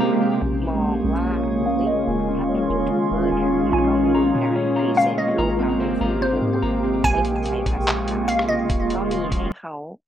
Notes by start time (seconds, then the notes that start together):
Already playing: C3 G#3 A#3 C4 G4 C5
0.00 A#5
0.21 C4
0.42 A#1 C#3 G#3 A#3 C#4 F4 G#4 C#5 G#5
0.83 A#5
1.04 A#1 C#4
1.25 C#5
1.45 A#5
1.66 C#4 F5
1.87 C#5 D#5
2.07 D#1 D#3 G#3 C#4 F4 C#5 G#5
2.29 C#4
2.49 C#5
2.70 D#1 G#5
2.90 C#4
3.11 D#1
3.32 D#1 G#5
3.53 C#4
3.63 A#1
3.73 A#1 C#3 A#3 C#4 G#4 G#5
4.15 A#5
4.35 A#2 C#4
4.56 C#5
4.76 A#5
4.97 C#4 F5
5.18 C#5 D#5
5.38 G#1 C3 G4 C5 A#5
5.59 C4
5.80 C5
6.01 G#1 A#5
6.21 C4 C5
6.42 G#2
6.62 G#1 A#5
6.83 C4
7.04 A#1 C#3 G#3 A#3 F4 G#4 C#5 G#5, kick, closed hi-hat
7.25 closed hi-hat
7.46 closed hi-hat
7.66 A#1, kick, closed hi-hat
7.87 clap, closed hi-hat
8.08 closed hi-hat
8.28 F5, closed hi-hat
8.39 cross-stick
8.49 D#5
8.70 D#1 D#3 G#3 C#4 F4 C#5, kick, closed hi-hat
8.90 closed hi-hat
9.11 closed hi-hat
9.32 D#1, kick, closed hi-hat